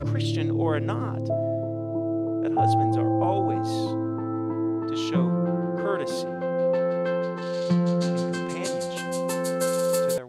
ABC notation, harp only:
X:1
M:4/4
L:1/8
Q:1/4=94
K:Aphr
V:1 name="Harp"
A,, C E C E A E A | A,, C E C E A E A | F, C c C c A c A | F, C c C c A c A |]